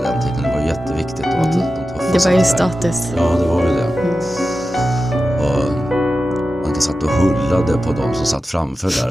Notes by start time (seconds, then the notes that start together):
Already playing: F#4 B4
0.05 B1 G5
0.44 B2 E5
0.85 C#4 G4
1.23 C#4 G4 F#5
1.60 C#4 E5
1.99 C#4 G4 C#5
2.31 A#1
2.37 E5
2.80 A#2
3.17 C#4 F#4 D5
3.58 C#4 F#4 C#5
3.97 F#3 B4
4.37 C#4 F#4 C#5
4.74 B1 F#5
5.12 F#2 D5
5.54 D4 F#4
5.91 D4 F#4 B4
6.31 F#3
6.68 D4 F#4
7.08 A#1 C#5
7.54 A#2
8.02 E4 F#4